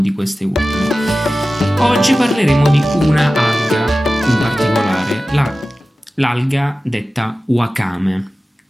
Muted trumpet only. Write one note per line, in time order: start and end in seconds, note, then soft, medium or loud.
0.57 0.93 D5 medium
0.91 1.27 B4 medium
1.25 1.80 A4 medium
1.78 2.13 G4 medium
3.35 3.71 D5 loud
3.70 3.89 B4 medium
3.88 4.04 C#5 loud
4.04 4.24 D5 medium
4.22 4.59 B4 medium
4.57 4.93 A4 medium
4.92 5.29 B4 medium
5.28 5.81 C#5 medium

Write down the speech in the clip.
di queste ultime. Oggi parleremo di una alga in particolare la, l'alga detta wakame.